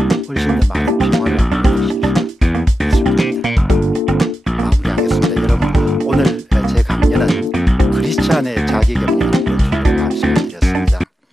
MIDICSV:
0, 0, Header, 1, 6, 480
1, 0, Start_track
1, 0, Tempo, 512821
1, 1539, Time_signature, 4, 2, 24, 8
1, 10331, End_track
2, 0, Start_track
2, 0, Title_t, "Tine electric piano"
2, 0, Program_c, 0, 4
2, 0, Note_on_c, 0, 58, 80
2, 0, Note_on_c, 0, 62, 72
2, 0, Note_on_c, 0, 64, 73
2, 0, Note_on_c, 0, 67, 88
2, 194, Note_off_c, 0, 58, 0
2, 195, Note_off_c, 0, 62, 0
2, 196, Note_off_c, 0, 64, 0
2, 198, Note_off_c, 0, 67, 0
2, 816, Note_on_c, 0, 58, 85
2, 818, Note_on_c, 0, 62, 76
2, 822, Note_on_c, 0, 64, 77
2, 824, Note_on_c, 0, 67, 88
2, 1249, Note_off_c, 0, 58, 0
2, 1250, Note_off_c, 0, 62, 0
2, 1252, Note_off_c, 0, 64, 0
2, 1253, Note_off_c, 0, 67, 0
2, 1537, Note_on_c, 0, 58, 76
2, 1539, Note_on_c, 0, 62, 67
2, 1542, Note_on_c, 0, 63, 54
2, 1545, Note_on_c, 0, 67, 85
2, 1598, Note_off_c, 0, 63, 0
2, 1600, Note_on_c, 0, 64, 67
2, 2114, Note_off_c, 0, 58, 0
2, 2115, Note_off_c, 0, 62, 0
2, 2117, Note_off_c, 0, 67, 0
2, 2145, Note_off_c, 0, 64, 0
2, 2736, Note_on_c, 0, 58, 83
2, 2738, Note_on_c, 0, 62, 76
2, 2741, Note_on_c, 0, 64, 75
2, 2743, Note_on_c, 0, 67, 85
2, 3169, Note_off_c, 0, 58, 0
2, 3170, Note_off_c, 0, 62, 0
2, 3172, Note_off_c, 0, 64, 0
2, 3173, Note_off_c, 0, 67, 0
2, 3457, Note_on_c, 0, 58, 72
2, 3458, Note_on_c, 0, 62, 75
2, 3460, Note_on_c, 0, 65, 72
2, 3462, Note_on_c, 0, 69, 86
2, 4034, Note_off_c, 0, 58, 0
2, 4034, Note_off_c, 0, 62, 0
2, 4035, Note_off_c, 0, 65, 0
2, 4036, Note_off_c, 0, 69, 0
2, 4654, Note_on_c, 0, 58, 78
2, 4659, Note_on_c, 0, 62, 72
2, 4659, Note_on_c, 0, 65, 77
2, 4661, Note_on_c, 0, 69, 86
2, 5088, Note_off_c, 0, 58, 0
2, 5090, Note_off_c, 0, 62, 0
2, 5091, Note_off_c, 0, 65, 0
2, 5092, Note_off_c, 0, 69, 0
2, 5375, Note_on_c, 0, 58, 81
2, 5378, Note_on_c, 0, 62, 76
2, 5380, Note_on_c, 0, 65, 72
2, 5382, Note_on_c, 0, 69, 89
2, 5952, Note_off_c, 0, 58, 0
2, 5954, Note_off_c, 0, 62, 0
2, 5955, Note_off_c, 0, 65, 0
2, 5956, Note_off_c, 0, 69, 0
2, 6575, Note_on_c, 0, 58, 80
2, 6578, Note_on_c, 0, 62, 79
2, 6581, Note_on_c, 0, 65, 70
2, 6582, Note_on_c, 0, 69, 88
2, 7008, Note_off_c, 0, 58, 0
2, 7010, Note_off_c, 0, 62, 0
2, 7012, Note_off_c, 0, 65, 0
2, 7012, Note_off_c, 0, 69, 0
2, 7295, Note_on_c, 0, 58, 80
2, 7296, Note_on_c, 0, 62, 69
2, 7300, Note_on_c, 0, 64, 71
2, 7301, Note_on_c, 0, 67, 84
2, 7873, Note_off_c, 0, 58, 0
2, 7873, Note_off_c, 0, 62, 0
2, 7875, Note_off_c, 0, 64, 0
2, 7875, Note_off_c, 0, 67, 0
2, 8496, Note_on_c, 0, 58, 82
2, 8499, Note_on_c, 0, 62, 75
2, 8503, Note_on_c, 0, 64, 76
2, 8506, Note_on_c, 0, 67, 89
2, 8929, Note_off_c, 0, 58, 0
2, 8931, Note_off_c, 0, 62, 0
2, 8932, Note_off_c, 0, 64, 0
2, 8934, Note_off_c, 0, 67, 0
2, 9218, Note_on_c, 0, 57, 74
2, 9218, Note_on_c, 0, 60, 72
2, 9221, Note_on_c, 0, 64, 76
2, 9225, Note_on_c, 0, 66, 84
2, 9794, Note_off_c, 0, 57, 0
2, 9794, Note_off_c, 0, 60, 0
2, 9795, Note_off_c, 0, 64, 0
2, 9797, Note_off_c, 0, 66, 0
2, 10331, End_track
3, 0, Start_track
3, 0, Title_t, "Clean electric guitar"
3, 0, Program_c, 1, 27
3, 100, Note_on_c, 1, 58, 85
3, 169, Note_off_c, 1, 58, 0
3, 460, Note_on_c, 1, 58, 76
3, 529, Note_off_c, 1, 58, 0
3, 819, Note_on_c, 1, 62, 88
3, 889, Note_off_c, 1, 62, 0
3, 942, Note_on_c, 1, 60, 70
3, 1011, Note_off_c, 1, 60, 0
3, 1062, Note_on_c, 1, 58, 79
3, 1130, Note_off_c, 1, 58, 0
3, 1419, Note_on_c, 1, 62, 75
3, 1488, Note_off_c, 1, 62, 0
3, 1541, Note_on_c, 1, 60, 77
3, 1610, Note_off_c, 1, 60, 0
3, 1904, Note_on_c, 1, 62, 84
3, 1972, Note_off_c, 1, 62, 0
3, 2021, Note_on_c, 1, 58, 85
3, 2090, Note_off_c, 1, 58, 0
3, 2383, Note_on_c, 1, 58, 72
3, 2452, Note_off_c, 1, 58, 0
3, 2739, Note_on_c, 1, 62, 77
3, 2809, Note_off_c, 1, 62, 0
3, 2862, Note_on_c, 1, 60, 63
3, 2930, Note_off_c, 1, 60, 0
3, 3222, Note_on_c, 1, 58, 70
3, 3291, Note_off_c, 1, 58, 0
3, 3460, Note_on_c, 1, 55, 88
3, 3529, Note_off_c, 1, 55, 0
3, 3822, Note_on_c, 1, 60, 73
3, 3891, Note_off_c, 1, 60, 0
3, 3938, Note_on_c, 1, 58, 84
3, 4008, Note_off_c, 1, 58, 0
3, 4295, Note_on_c, 1, 58, 75
3, 4365, Note_off_c, 1, 58, 0
3, 4663, Note_on_c, 1, 62, 86
3, 4731, Note_off_c, 1, 62, 0
3, 4782, Note_on_c, 1, 60, 68
3, 4851, Note_off_c, 1, 60, 0
3, 4901, Note_on_c, 1, 58, 79
3, 4970, Note_off_c, 1, 58, 0
3, 5261, Note_on_c, 1, 62, 72
3, 5330, Note_off_c, 1, 62, 0
3, 5379, Note_on_c, 1, 55, 80
3, 5448, Note_off_c, 1, 55, 0
3, 5736, Note_on_c, 1, 60, 87
3, 5806, Note_off_c, 1, 60, 0
3, 5858, Note_on_c, 1, 58, 75
3, 5928, Note_off_c, 1, 58, 0
3, 6216, Note_on_c, 1, 58, 65
3, 6286, Note_off_c, 1, 58, 0
3, 6571, Note_on_c, 1, 62, 77
3, 6643, Note_off_c, 1, 62, 0
3, 6693, Note_on_c, 1, 60, 71
3, 6765, Note_off_c, 1, 60, 0
3, 7055, Note_on_c, 1, 58, 68
3, 7126, Note_off_c, 1, 58, 0
3, 7296, Note_on_c, 1, 60, 86
3, 7367, Note_off_c, 1, 60, 0
3, 7656, Note_on_c, 1, 62, 71
3, 7726, Note_off_c, 1, 62, 0
3, 7775, Note_on_c, 1, 60, 83
3, 7846, Note_off_c, 1, 60, 0
3, 8133, Note_on_c, 1, 60, 71
3, 8205, Note_off_c, 1, 60, 0
3, 8498, Note_on_c, 1, 64, 84
3, 8568, Note_off_c, 1, 64, 0
3, 8619, Note_on_c, 1, 62, 73
3, 8689, Note_off_c, 1, 62, 0
3, 8736, Note_on_c, 1, 60, 74
3, 8807, Note_off_c, 1, 60, 0
3, 9101, Note_on_c, 1, 64, 76
3, 9170, Note_off_c, 1, 64, 0
3, 9219, Note_on_c, 1, 62, 81
3, 9289, Note_off_c, 1, 62, 0
3, 9574, Note_on_c, 1, 60, 80
3, 9645, Note_off_c, 1, 60, 0
3, 9698, Note_on_c, 1, 62, 81
3, 9768, Note_off_c, 1, 62, 0
3, 10061, Note_on_c, 1, 62, 71
3, 10130, Note_off_c, 1, 62, 0
3, 10331, End_track
4, 0, Start_track
4, 0, Title_t, "Slap bass"
4, 0, Program_c, 2, 36
4, 335, Note_on_c, 2, 38, 96
4, 531, Note_off_c, 2, 38, 0
4, 698, Note_on_c, 2, 38, 80
4, 796, Note_off_c, 2, 38, 0
4, 934, Note_on_c, 2, 36, 86
4, 1033, Note_off_c, 2, 36, 0
4, 1176, Note_on_c, 2, 38, 82
4, 1274, Note_off_c, 2, 38, 0
4, 1296, Note_on_c, 2, 34, 92
4, 1394, Note_off_c, 2, 34, 0
4, 1415, Note_on_c, 2, 35, 87
4, 1514, Note_off_c, 2, 35, 0
4, 1539, Note_on_c, 2, 36, 97
4, 1733, Note_off_c, 2, 36, 0
4, 1898, Note_on_c, 2, 36, 94
4, 1996, Note_off_c, 2, 36, 0
4, 2260, Note_on_c, 2, 40, 85
4, 2454, Note_off_c, 2, 40, 0
4, 2621, Note_on_c, 2, 38, 86
4, 2717, Note_off_c, 2, 38, 0
4, 2859, Note_on_c, 2, 36, 80
4, 2956, Note_off_c, 2, 36, 0
4, 2981, Note_on_c, 2, 48, 107
4, 3077, Note_off_c, 2, 48, 0
4, 3220, Note_on_c, 2, 46, 86
4, 3317, Note_off_c, 2, 46, 0
4, 3338, Note_on_c, 2, 30, 84
4, 3436, Note_off_c, 2, 30, 0
4, 3459, Note_on_c, 2, 31, 104
4, 3653, Note_off_c, 2, 31, 0
4, 3818, Note_on_c, 2, 31, 102
4, 3915, Note_off_c, 2, 31, 0
4, 4177, Note_on_c, 2, 34, 92
4, 4372, Note_off_c, 2, 34, 0
4, 4535, Note_on_c, 2, 34, 82
4, 4634, Note_off_c, 2, 34, 0
4, 4777, Note_on_c, 2, 31, 83
4, 4875, Note_off_c, 2, 31, 0
4, 5017, Note_on_c, 2, 34, 84
4, 5115, Note_off_c, 2, 34, 0
4, 5137, Note_on_c, 2, 29, 88
4, 5235, Note_off_c, 2, 29, 0
4, 5254, Note_on_c, 2, 30, 98
4, 5353, Note_off_c, 2, 30, 0
4, 5380, Note_on_c, 2, 31, 103
4, 5574, Note_off_c, 2, 31, 0
4, 5731, Note_on_c, 2, 31, 93
4, 5832, Note_off_c, 2, 31, 0
4, 6098, Note_on_c, 2, 36, 91
4, 6293, Note_off_c, 2, 36, 0
4, 6452, Note_on_c, 2, 34, 84
4, 6552, Note_off_c, 2, 34, 0
4, 6693, Note_on_c, 2, 31, 85
4, 6793, Note_off_c, 2, 31, 0
4, 6814, Note_on_c, 2, 43, 105
4, 6913, Note_off_c, 2, 43, 0
4, 7056, Note_on_c, 2, 41, 83
4, 7154, Note_off_c, 2, 41, 0
4, 7178, Note_on_c, 2, 35, 95
4, 7275, Note_off_c, 2, 35, 0
4, 7297, Note_on_c, 2, 36, 100
4, 7492, Note_off_c, 2, 36, 0
4, 7657, Note_on_c, 2, 36, 90
4, 7755, Note_off_c, 2, 36, 0
4, 8015, Note_on_c, 2, 38, 93
4, 8211, Note_off_c, 2, 38, 0
4, 8378, Note_on_c, 2, 36, 87
4, 8475, Note_off_c, 2, 36, 0
4, 8616, Note_on_c, 2, 34, 94
4, 8714, Note_off_c, 2, 34, 0
4, 8859, Note_on_c, 2, 36, 87
4, 8956, Note_off_c, 2, 36, 0
4, 8977, Note_on_c, 2, 36, 75
4, 9075, Note_off_c, 2, 36, 0
4, 9097, Note_on_c, 2, 37, 92
4, 9195, Note_off_c, 2, 37, 0
4, 9219, Note_on_c, 2, 38, 100
4, 9413, Note_off_c, 2, 38, 0
4, 9578, Note_on_c, 2, 38, 105
4, 9676, Note_off_c, 2, 38, 0
4, 9940, Note_on_c, 2, 42, 89
4, 10134, Note_off_c, 2, 42, 0
4, 10299, Note_on_c, 2, 41, 89
4, 10331, Note_off_c, 2, 41, 0
4, 10331, End_track
5, 0, Start_track
5, 0, Title_t, "Muted clean electric guitar strokes"
5, 341, Note_on_c, 9, 29, 44
5, 435, Note_off_c, 9, 29, 0
5, 583, Note_on_c, 9, 29, 44
5, 676, Note_off_c, 9, 29, 0
5, 1181, Note_on_c, 9, 29, 49
5, 1274, Note_off_c, 9, 29, 0
5, 1781, Note_on_c, 9, 29, 48
5, 1875, Note_off_c, 9, 29, 0
5, 2260, Note_on_c, 9, 29, 40
5, 2353, Note_off_c, 9, 29, 0
5, 2503, Note_on_c, 9, 29, 45
5, 2596, Note_off_c, 9, 29, 0
5, 3702, Note_on_c, 9, 29, 42
5, 3796, Note_off_c, 9, 29, 0
5, 4178, Note_on_c, 9, 29, 42
5, 4271, Note_off_c, 9, 29, 0
5, 4422, Note_on_c, 9, 29, 44
5, 4516, Note_off_c, 9, 29, 0
5, 5022, Note_on_c, 9, 29, 49
5, 5116, Note_off_c, 9, 29, 0
5, 5620, Note_on_c, 9, 29, 49
5, 5714, Note_off_c, 9, 29, 0
5, 6098, Note_on_c, 9, 29, 40
5, 6191, Note_off_c, 9, 29, 0
5, 6335, Note_on_c, 9, 29, 44
5, 6429, Note_off_c, 9, 29, 0
5, 7530, Note_on_c, 9, 29, 44
5, 7624, Note_off_c, 9, 29, 0
5, 8017, Note_on_c, 9, 29, 42
5, 8111, Note_off_c, 9, 29, 0
5, 8258, Note_on_c, 9, 29, 44
5, 8352, Note_off_c, 9, 29, 0
5, 8856, Note_on_c, 9, 29, 44
5, 8950, Note_off_c, 9, 29, 0
5, 9457, Note_on_c, 9, 29, 47
5, 9550, Note_off_c, 9, 29, 0
5, 9940, Note_on_c, 9, 29, 44
5, 10034, Note_off_c, 9, 29, 0
5, 10179, Note_on_c, 9, 29, 42
5, 10273, Note_off_c, 9, 29, 0
5, 10331, End_track
6, 0, Start_track
6, 0, Title_t, "Drums"
6, 99, Note_on_c, 9, 39, 89
6, 103, Note_on_c, 9, 38, 113
6, 193, Note_off_c, 9, 39, 0
6, 197, Note_off_c, 9, 38, 0
6, 219, Note_on_c, 9, 42, 65
6, 313, Note_off_c, 9, 42, 0
6, 342, Note_on_c, 9, 42, 72
6, 435, Note_off_c, 9, 42, 0
6, 458, Note_on_c, 9, 42, 45
6, 551, Note_off_c, 9, 42, 0
6, 575, Note_on_c, 9, 42, 90
6, 579, Note_on_c, 9, 36, 98
6, 668, Note_off_c, 9, 42, 0
6, 672, Note_off_c, 9, 36, 0
6, 698, Note_on_c, 9, 42, 53
6, 792, Note_off_c, 9, 42, 0
6, 822, Note_on_c, 9, 42, 67
6, 916, Note_off_c, 9, 42, 0
6, 939, Note_on_c, 9, 42, 54
6, 1033, Note_off_c, 9, 42, 0
6, 1056, Note_on_c, 9, 39, 98
6, 1060, Note_on_c, 9, 38, 116
6, 1150, Note_off_c, 9, 39, 0
6, 1154, Note_off_c, 9, 38, 0
6, 1183, Note_on_c, 9, 42, 49
6, 1277, Note_off_c, 9, 42, 0
6, 1297, Note_on_c, 9, 36, 87
6, 1297, Note_on_c, 9, 42, 73
6, 1391, Note_off_c, 9, 36, 0
6, 1391, Note_off_c, 9, 42, 0
6, 1418, Note_on_c, 9, 42, 50
6, 1512, Note_off_c, 9, 42, 0
6, 1539, Note_on_c, 9, 36, 115
6, 1539, Note_on_c, 9, 42, 77
6, 1632, Note_off_c, 9, 42, 0
6, 1633, Note_off_c, 9, 36, 0
6, 1655, Note_on_c, 9, 42, 53
6, 1748, Note_off_c, 9, 42, 0
6, 1782, Note_on_c, 9, 42, 78
6, 1876, Note_off_c, 9, 42, 0
6, 1904, Note_on_c, 9, 42, 49
6, 1998, Note_off_c, 9, 42, 0
6, 2022, Note_on_c, 9, 39, 87
6, 2026, Note_on_c, 9, 38, 116
6, 2115, Note_off_c, 9, 39, 0
6, 2119, Note_off_c, 9, 38, 0
6, 2141, Note_on_c, 9, 42, 62
6, 2235, Note_off_c, 9, 42, 0
6, 2260, Note_on_c, 9, 36, 101
6, 2262, Note_on_c, 9, 42, 66
6, 2354, Note_off_c, 9, 36, 0
6, 2356, Note_off_c, 9, 42, 0
6, 2384, Note_on_c, 9, 42, 45
6, 2478, Note_off_c, 9, 42, 0
6, 2500, Note_on_c, 9, 42, 86
6, 2501, Note_on_c, 9, 36, 101
6, 2593, Note_off_c, 9, 42, 0
6, 2595, Note_off_c, 9, 36, 0
6, 2623, Note_on_c, 9, 42, 52
6, 2716, Note_off_c, 9, 42, 0
6, 2741, Note_on_c, 9, 36, 91
6, 2743, Note_on_c, 9, 42, 65
6, 2835, Note_off_c, 9, 36, 0
6, 2837, Note_off_c, 9, 42, 0
6, 2862, Note_on_c, 9, 42, 54
6, 2955, Note_off_c, 9, 42, 0
6, 2979, Note_on_c, 9, 39, 83
6, 2983, Note_on_c, 9, 38, 114
6, 3073, Note_off_c, 9, 39, 0
6, 3077, Note_off_c, 9, 38, 0
6, 3105, Note_on_c, 9, 42, 48
6, 3199, Note_off_c, 9, 42, 0
6, 3219, Note_on_c, 9, 42, 77
6, 3312, Note_off_c, 9, 42, 0
6, 3339, Note_on_c, 9, 36, 107
6, 3339, Note_on_c, 9, 42, 48
6, 3432, Note_off_c, 9, 36, 0
6, 3433, Note_off_c, 9, 42, 0
6, 3460, Note_on_c, 9, 36, 107
6, 3461, Note_on_c, 9, 42, 81
6, 3554, Note_off_c, 9, 36, 0
6, 3555, Note_off_c, 9, 42, 0
6, 3578, Note_on_c, 9, 42, 54
6, 3671, Note_off_c, 9, 42, 0
6, 3698, Note_on_c, 9, 42, 84
6, 3792, Note_off_c, 9, 42, 0
6, 3819, Note_on_c, 9, 42, 51
6, 3912, Note_off_c, 9, 42, 0
6, 3936, Note_on_c, 9, 39, 94
6, 3940, Note_on_c, 9, 38, 109
6, 4030, Note_off_c, 9, 39, 0
6, 4034, Note_off_c, 9, 38, 0
6, 4059, Note_on_c, 9, 42, 59
6, 4153, Note_off_c, 9, 42, 0
6, 4182, Note_on_c, 9, 42, 72
6, 4275, Note_off_c, 9, 42, 0
6, 4299, Note_on_c, 9, 42, 45
6, 4393, Note_off_c, 9, 42, 0
6, 4417, Note_on_c, 9, 42, 90
6, 4419, Note_on_c, 9, 36, 102
6, 4510, Note_off_c, 9, 42, 0
6, 4513, Note_off_c, 9, 36, 0
6, 4540, Note_on_c, 9, 42, 52
6, 4633, Note_off_c, 9, 42, 0
6, 4659, Note_on_c, 9, 42, 65
6, 4752, Note_off_c, 9, 42, 0
6, 4775, Note_on_c, 9, 42, 51
6, 4869, Note_off_c, 9, 42, 0
6, 4895, Note_on_c, 9, 39, 94
6, 4899, Note_on_c, 9, 38, 114
6, 4989, Note_off_c, 9, 39, 0
6, 4993, Note_off_c, 9, 38, 0
6, 5020, Note_on_c, 9, 42, 47
6, 5114, Note_off_c, 9, 42, 0
6, 5136, Note_on_c, 9, 36, 88
6, 5137, Note_on_c, 9, 42, 76
6, 5230, Note_off_c, 9, 36, 0
6, 5230, Note_off_c, 9, 42, 0
6, 5258, Note_on_c, 9, 42, 52
6, 5352, Note_off_c, 9, 42, 0
6, 5379, Note_on_c, 9, 36, 122
6, 5379, Note_on_c, 9, 42, 70
6, 5472, Note_off_c, 9, 42, 0
6, 5473, Note_off_c, 9, 36, 0
6, 5497, Note_on_c, 9, 42, 58
6, 5591, Note_off_c, 9, 42, 0
6, 5619, Note_on_c, 9, 42, 85
6, 5713, Note_off_c, 9, 42, 0
6, 5738, Note_on_c, 9, 42, 51
6, 5832, Note_off_c, 9, 42, 0
6, 5855, Note_on_c, 9, 39, 90
6, 5859, Note_on_c, 9, 38, 121
6, 5948, Note_off_c, 9, 39, 0
6, 5952, Note_off_c, 9, 38, 0
6, 5978, Note_on_c, 9, 42, 60
6, 6072, Note_off_c, 9, 42, 0
6, 6098, Note_on_c, 9, 36, 91
6, 6099, Note_on_c, 9, 42, 73
6, 6191, Note_off_c, 9, 36, 0
6, 6192, Note_off_c, 9, 42, 0
6, 6219, Note_on_c, 9, 42, 45
6, 6313, Note_off_c, 9, 42, 0
6, 6338, Note_on_c, 9, 42, 89
6, 6339, Note_on_c, 9, 36, 99
6, 6431, Note_off_c, 9, 42, 0
6, 6433, Note_off_c, 9, 36, 0
6, 6464, Note_on_c, 9, 42, 51
6, 6557, Note_off_c, 9, 42, 0
6, 6580, Note_on_c, 9, 36, 94
6, 6582, Note_on_c, 9, 42, 60
6, 6674, Note_off_c, 9, 36, 0
6, 6676, Note_off_c, 9, 42, 0
6, 6701, Note_on_c, 9, 42, 52
6, 6794, Note_off_c, 9, 42, 0
6, 6822, Note_on_c, 9, 39, 88
6, 6826, Note_on_c, 9, 38, 119
6, 6915, Note_off_c, 9, 39, 0
6, 6919, Note_off_c, 9, 38, 0
6, 6947, Note_on_c, 9, 42, 50
6, 7041, Note_off_c, 9, 42, 0
6, 7061, Note_on_c, 9, 42, 77
6, 7155, Note_off_c, 9, 42, 0
6, 7178, Note_on_c, 9, 36, 99
6, 7179, Note_on_c, 9, 42, 50
6, 7271, Note_off_c, 9, 36, 0
6, 7273, Note_off_c, 9, 42, 0
6, 7299, Note_on_c, 9, 36, 111
6, 7300, Note_on_c, 9, 42, 74
6, 7393, Note_off_c, 9, 36, 0
6, 7394, Note_off_c, 9, 42, 0
6, 7420, Note_on_c, 9, 42, 54
6, 7514, Note_off_c, 9, 42, 0
6, 7543, Note_on_c, 9, 42, 82
6, 7636, Note_off_c, 9, 42, 0
6, 7667, Note_on_c, 9, 42, 51
6, 7761, Note_off_c, 9, 42, 0
6, 7784, Note_on_c, 9, 39, 93
6, 7788, Note_on_c, 9, 38, 116
6, 7878, Note_off_c, 9, 39, 0
6, 7882, Note_off_c, 9, 38, 0
6, 7904, Note_on_c, 9, 42, 64
6, 7998, Note_off_c, 9, 42, 0
6, 8022, Note_on_c, 9, 42, 77
6, 8116, Note_off_c, 9, 42, 0
6, 8142, Note_on_c, 9, 42, 45
6, 8236, Note_off_c, 9, 42, 0
6, 8258, Note_on_c, 9, 42, 90
6, 8260, Note_on_c, 9, 36, 102
6, 8351, Note_off_c, 9, 42, 0
6, 8353, Note_off_c, 9, 36, 0
6, 8379, Note_on_c, 9, 42, 47
6, 8472, Note_off_c, 9, 42, 0
6, 8499, Note_on_c, 9, 42, 67
6, 8593, Note_off_c, 9, 42, 0
6, 8617, Note_on_c, 9, 42, 52
6, 8711, Note_off_c, 9, 42, 0
6, 8738, Note_on_c, 9, 39, 90
6, 8742, Note_on_c, 9, 38, 114
6, 8831, Note_off_c, 9, 39, 0
6, 8835, Note_off_c, 9, 38, 0
6, 8864, Note_on_c, 9, 42, 46
6, 8957, Note_off_c, 9, 42, 0
6, 8978, Note_on_c, 9, 36, 84
6, 8979, Note_on_c, 9, 42, 75
6, 9072, Note_off_c, 9, 36, 0
6, 9072, Note_off_c, 9, 42, 0
6, 9098, Note_on_c, 9, 42, 52
6, 9192, Note_off_c, 9, 42, 0
6, 9220, Note_on_c, 9, 42, 76
6, 9222, Note_on_c, 9, 36, 105
6, 9314, Note_off_c, 9, 42, 0
6, 9315, Note_off_c, 9, 36, 0
6, 9338, Note_on_c, 9, 42, 59
6, 9432, Note_off_c, 9, 42, 0
6, 9461, Note_on_c, 9, 42, 75
6, 9554, Note_off_c, 9, 42, 0
6, 9584, Note_on_c, 9, 42, 48
6, 9678, Note_off_c, 9, 42, 0
6, 9700, Note_on_c, 9, 39, 90
6, 9704, Note_on_c, 9, 38, 127
6, 9794, Note_off_c, 9, 39, 0
6, 9798, Note_off_c, 9, 38, 0
6, 9822, Note_on_c, 9, 42, 63
6, 9916, Note_off_c, 9, 42, 0
6, 9941, Note_on_c, 9, 36, 96
6, 9942, Note_on_c, 9, 42, 71
6, 10035, Note_off_c, 9, 36, 0
6, 10036, Note_off_c, 9, 42, 0
6, 10061, Note_on_c, 9, 42, 47
6, 10154, Note_off_c, 9, 42, 0
6, 10177, Note_on_c, 9, 42, 86
6, 10182, Note_on_c, 9, 36, 99
6, 10271, Note_off_c, 9, 42, 0
6, 10275, Note_off_c, 9, 36, 0
6, 10299, Note_on_c, 9, 42, 50
6, 10331, Note_off_c, 9, 42, 0
6, 10331, End_track
0, 0, End_of_file